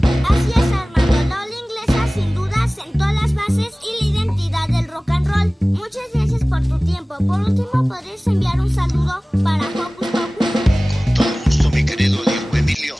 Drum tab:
CC |x-------------x-|----------------|----------------|----------------|
HH |----------------|----------------|----------------|----------------|
SD |o-o-o--oo-----o-|----------------|----------------|----------------|
BD |o-o-o--oo-----o-|----------------|----------------|----------------|

CC |----------------|x---------------|
HH |----------------|--xx--xxx-xx--xx|
SD |--------oo-oo-oo|----o----o-oo-o-|
BD |----------------|o-----oo--------|